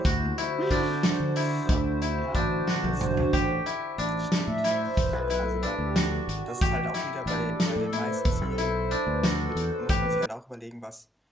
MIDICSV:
0, 0, Header, 1, 5, 480
1, 0, Start_track
1, 0, Tempo, 656455
1, 34, Time_signature, 5, 3, 24, 8
1, 7500, End_track
2, 0, Start_track
2, 0, Title_t, "Analog synth pad"
2, 0, Program_c, 0, 89
2, 20, Note_on_c, 0, 50, 73
2, 28, Note_on_c, 0, 62, 66
2, 36, Note_on_c, 0, 66, 73
2, 44, Note_on_c, 0, 72, 82
2, 2401, Note_off_c, 0, 50, 0
2, 2405, Note_off_c, 0, 62, 0
2, 2408, Note_off_c, 0, 66, 0
2, 2413, Note_off_c, 0, 72, 0
2, 3162, Note_on_c, 0, 76, 113
2, 3398, Note_on_c, 0, 72, 97
2, 3407, Note_off_c, 0, 76, 0
2, 3642, Note_on_c, 0, 71, 95
2, 3645, Note_off_c, 0, 72, 0
2, 3887, Note_off_c, 0, 71, 0
2, 3887, Note_on_c, 0, 69, 86
2, 4126, Note_on_c, 0, 67, 80
2, 4130, Note_off_c, 0, 69, 0
2, 4364, Note_on_c, 0, 66, 78
2, 4369, Note_off_c, 0, 67, 0
2, 4812, Note_off_c, 0, 66, 0
2, 5313, Note_on_c, 0, 67, 77
2, 5432, Note_on_c, 0, 69, 84
2, 5440, Note_off_c, 0, 67, 0
2, 5785, Note_on_c, 0, 72, 103
2, 5806, Note_off_c, 0, 69, 0
2, 5907, Note_on_c, 0, 71, 81
2, 5916, Note_off_c, 0, 72, 0
2, 6022, Note_on_c, 0, 69, 93
2, 6037, Note_off_c, 0, 71, 0
2, 6262, Note_on_c, 0, 72, 88
2, 6278, Note_off_c, 0, 69, 0
2, 6501, Note_on_c, 0, 74, 94
2, 6517, Note_off_c, 0, 72, 0
2, 6620, Note_on_c, 0, 71, 88
2, 6634, Note_off_c, 0, 74, 0
2, 6740, Note_on_c, 0, 69, 100
2, 6753, Note_off_c, 0, 71, 0
2, 6982, Note_on_c, 0, 72, 95
2, 6997, Note_off_c, 0, 69, 0
2, 7101, Note_on_c, 0, 71, 78
2, 7114, Note_off_c, 0, 72, 0
2, 7500, Note_off_c, 0, 71, 0
2, 7500, End_track
3, 0, Start_track
3, 0, Title_t, "Koto"
3, 0, Program_c, 1, 107
3, 0, Note_on_c, 1, 60, 77
3, 0, Note_on_c, 1, 64, 77
3, 35, Note_on_c, 1, 66, 86
3, 275, Note_off_c, 1, 64, 0
3, 278, Note_on_c, 1, 64, 73
3, 517, Note_on_c, 1, 62, 80
3, 994, Note_off_c, 1, 64, 0
3, 997, Note_on_c, 1, 64, 71
3, 1216, Note_off_c, 1, 60, 0
3, 1473, Note_off_c, 1, 64, 0
3, 1476, Note_on_c, 1, 64, 63
3, 1580, Note_off_c, 1, 66, 0
3, 1714, Note_off_c, 1, 62, 0
3, 1717, Note_on_c, 1, 62, 72
3, 1955, Note_on_c, 1, 66, 72
3, 2435, Note_on_c, 1, 67, 81
3, 2479, Note_off_c, 1, 66, 0
3, 2674, Note_off_c, 1, 64, 0
3, 2676, Note_on_c, 1, 64, 60
3, 2909, Note_off_c, 1, 62, 0
3, 2912, Note_on_c, 1, 62, 69
3, 3391, Note_off_c, 1, 64, 0
3, 3394, Note_on_c, 1, 64, 69
3, 3870, Note_off_c, 1, 64, 0
3, 3873, Note_on_c, 1, 64, 60
3, 3927, Note_off_c, 1, 67, 0
3, 4111, Note_off_c, 1, 62, 0
3, 4114, Note_on_c, 1, 62, 64
3, 4357, Note_on_c, 1, 66, 71
3, 4835, Note_on_c, 1, 67, 83
3, 4879, Note_off_c, 1, 66, 0
3, 5072, Note_off_c, 1, 64, 0
3, 5075, Note_on_c, 1, 64, 69
3, 5313, Note_off_c, 1, 62, 0
3, 5316, Note_on_c, 1, 62, 67
3, 5795, Note_off_c, 1, 64, 0
3, 5798, Note_on_c, 1, 64, 72
3, 6272, Note_off_c, 1, 64, 0
3, 6275, Note_on_c, 1, 64, 72
3, 6327, Note_off_c, 1, 67, 0
3, 6512, Note_off_c, 1, 62, 0
3, 6515, Note_on_c, 1, 62, 69
3, 6756, Note_on_c, 1, 66, 74
3, 7234, Note_on_c, 1, 67, 76
3, 7278, Note_off_c, 1, 66, 0
3, 7476, Note_off_c, 1, 64, 0
3, 7500, Note_off_c, 1, 62, 0
3, 7500, Note_off_c, 1, 67, 0
3, 7500, End_track
4, 0, Start_track
4, 0, Title_t, "Fingered electric bass"
4, 0, Program_c, 2, 33
4, 35, Note_on_c, 2, 38, 100
4, 226, Note_off_c, 2, 38, 0
4, 516, Note_on_c, 2, 50, 96
4, 802, Note_off_c, 2, 50, 0
4, 877, Note_on_c, 2, 50, 81
4, 1163, Note_off_c, 2, 50, 0
4, 1236, Note_on_c, 2, 38, 92
4, 1617, Note_off_c, 2, 38, 0
4, 1716, Note_on_c, 2, 33, 91
4, 1907, Note_off_c, 2, 33, 0
4, 2074, Note_on_c, 2, 35, 81
4, 2361, Note_off_c, 2, 35, 0
4, 2438, Note_on_c, 2, 33, 92
4, 2628, Note_off_c, 2, 33, 0
4, 2912, Note_on_c, 2, 33, 81
4, 3105, Note_off_c, 2, 33, 0
4, 3270, Note_on_c, 2, 45, 81
4, 3559, Note_off_c, 2, 45, 0
4, 3635, Note_on_c, 2, 28, 82
4, 3751, Note_off_c, 2, 28, 0
4, 3751, Note_on_c, 2, 35, 85
4, 4135, Note_off_c, 2, 35, 0
4, 4230, Note_on_c, 2, 38, 84
4, 4519, Note_off_c, 2, 38, 0
4, 4588, Note_on_c, 2, 32, 76
4, 4688, Note_off_c, 2, 32, 0
4, 4836, Note_on_c, 2, 33, 87
4, 5028, Note_off_c, 2, 33, 0
4, 5307, Note_on_c, 2, 33, 90
4, 5502, Note_off_c, 2, 33, 0
4, 5672, Note_on_c, 2, 45, 81
4, 5961, Note_off_c, 2, 45, 0
4, 6035, Note_on_c, 2, 28, 93
4, 6153, Note_off_c, 2, 28, 0
4, 6153, Note_on_c, 2, 35, 90
4, 6536, Note_off_c, 2, 35, 0
4, 6630, Note_on_c, 2, 38, 96
4, 6919, Note_off_c, 2, 38, 0
4, 6985, Note_on_c, 2, 40, 76
4, 7086, Note_off_c, 2, 40, 0
4, 7234, Note_on_c, 2, 33, 91
4, 7426, Note_off_c, 2, 33, 0
4, 7500, End_track
5, 0, Start_track
5, 0, Title_t, "Drums"
5, 36, Note_on_c, 9, 36, 94
5, 40, Note_on_c, 9, 42, 77
5, 109, Note_off_c, 9, 36, 0
5, 113, Note_off_c, 9, 42, 0
5, 279, Note_on_c, 9, 42, 67
5, 352, Note_off_c, 9, 42, 0
5, 516, Note_on_c, 9, 36, 64
5, 517, Note_on_c, 9, 42, 57
5, 589, Note_off_c, 9, 36, 0
5, 590, Note_off_c, 9, 42, 0
5, 756, Note_on_c, 9, 38, 105
5, 756, Note_on_c, 9, 42, 77
5, 829, Note_off_c, 9, 38, 0
5, 829, Note_off_c, 9, 42, 0
5, 994, Note_on_c, 9, 42, 57
5, 1067, Note_off_c, 9, 42, 0
5, 1236, Note_on_c, 9, 36, 104
5, 1237, Note_on_c, 9, 42, 78
5, 1309, Note_off_c, 9, 36, 0
5, 1310, Note_off_c, 9, 42, 0
5, 1475, Note_on_c, 9, 42, 56
5, 1548, Note_off_c, 9, 42, 0
5, 1715, Note_on_c, 9, 36, 66
5, 1717, Note_on_c, 9, 42, 54
5, 1789, Note_off_c, 9, 36, 0
5, 1790, Note_off_c, 9, 42, 0
5, 1956, Note_on_c, 9, 38, 59
5, 2029, Note_off_c, 9, 38, 0
5, 2079, Note_on_c, 9, 48, 65
5, 2152, Note_off_c, 9, 48, 0
5, 2201, Note_on_c, 9, 45, 88
5, 2274, Note_off_c, 9, 45, 0
5, 2320, Note_on_c, 9, 43, 83
5, 2394, Note_off_c, 9, 43, 0
5, 2437, Note_on_c, 9, 36, 92
5, 2441, Note_on_c, 9, 42, 75
5, 2510, Note_off_c, 9, 36, 0
5, 2514, Note_off_c, 9, 42, 0
5, 2679, Note_on_c, 9, 42, 57
5, 2752, Note_off_c, 9, 42, 0
5, 2919, Note_on_c, 9, 42, 57
5, 2992, Note_off_c, 9, 42, 0
5, 3157, Note_on_c, 9, 38, 97
5, 3157, Note_on_c, 9, 42, 79
5, 3230, Note_off_c, 9, 38, 0
5, 3230, Note_off_c, 9, 42, 0
5, 3398, Note_on_c, 9, 38, 30
5, 3398, Note_on_c, 9, 42, 60
5, 3471, Note_off_c, 9, 38, 0
5, 3471, Note_off_c, 9, 42, 0
5, 3636, Note_on_c, 9, 36, 89
5, 3639, Note_on_c, 9, 42, 72
5, 3710, Note_off_c, 9, 36, 0
5, 3712, Note_off_c, 9, 42, 0
5, 3877, Note_on_c, 9, 42, 56
5, 3950, Note_off_c, 9, 42, 0
5, 4115, Note_on_c, 9, 42, 50
5, 4188, Note_off_c, 9, 42, 0
5, 4357, Note_on_c, 9, 38, 99
5, 4357, Note_on_c, 9, 42, 75
5, 4430, Note_off_c, 9, 38, 0
5, 4430, Note_off_c, 9, 42, 0
5, 4598, Note_on_c, 9, 42, 50
5, 4671, Note_off_c, 9, 42, 0
5, 4835, Note_on_c, 9, 42, 71
5, 4836, Note_on_c, 9, 36, 104
5, 4908, Note_off_c, 9, 42, 0
5, 4909, Note_off_c, 9, 36, 0
5, 5079, Note_on_c, 9, 38, 28
5, 5079, Note_on_c, 9, 42, 50
5, 5152, Note_off_c, 9, 38, 0
5, 5152, Note_off_c, 9, 42, 0
5, 5318, Note_on_c, 9, 42, 55
5, 5391, Note_off_c, 9, 42, 0
5, 5556, Note_on_c, 9, 38, 94
5, 5556, Note_on_c, 9, 42, 72
5, 5629, Note_off_c, 9, 38, 0
5, 5629, Note_off_c, 9, 42, 0
5, 5795, Note_on_c, 9, 42, 55
5, 5868, Note_off_c, 9, 42, 0
5, 6033, Note_on_c, 9, 42, 68
5, 6035, Note_on_c, 9, 36, 96
5, 6106, Note_off_c, 9, 42, 0
5, 6108, Note_off_c, 9, 36, 0
5, 6274, Note_on_c, 9, 42, 50
5, 6347, Note_off_c, 9, 42, 0
5, 6516, Note_on_c, 9, 42, 51
5, 6589, Note_off_c, 9, 42, 0
5, 6753, Note_on_c, 9, 38, 88
5, 6753, Note_on_c, 9, 42, 68
5, 6826, Note_off_c, 9, 38, 0
5, 6826, Note_off_c, 9, 42, 0
5, 6996, Note_on_c, 9, 42, 53
5, 7069, Note_off_c, 9, 42, 0
5, 7232, Note_on_c, 9, 42, 82
5, 7234, Note_on_c, 9, 36, 93
5, 7305, Note_off_c, 9, 42, 0
5, 7307, Note_off_c, 9, 36, 0
5, 7475, Note_on_c, 9, 38, 28
5, 7475, Note_on_c, 9, 42, 58
5, 7500, Note_off_c, 9, 38, 0
5, 7500, Note_off_c, 9, 42, 0
5, 7500, End_track
0, 0, End_of_file